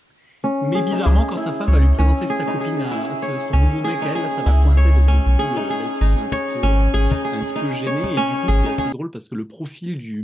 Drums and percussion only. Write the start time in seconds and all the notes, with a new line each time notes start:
0.45 shaker
0.76 shaker
0.93 shaker
1.06 shaker
1.37 shaker
1.55 shaker
1.68 shaker
1.99 shaker
2.17 shaker
2.30 shaker
2.61 shaker
2.79 shaker
2.92 shaker
3.23 shaker
3.41 shaker
3.54 shaker
3.85 shaker
4.03 shaker
4.16 shaker
4.47 shaker
4.64 shaker
4.78 shaker
5.09 shaker
5.26 shaker
5.39 shaker
5.70 shaker
5.88 shaker
6.01 shaker
6.32 cajon slap, shaker
6.50 shaker
6.63 shaker
6.80 cajon slap
6.94 shaker
7.11 cajon bass, cajon slap, shaker
7.25 shaker
7.42 cajon slap
7.56 shaker
7.74 shaker
7.87 shaker
8.04 cajon slap
8.18 shaker
8.36 shaker
8.49 shaker
8.78 cajon slap, shaker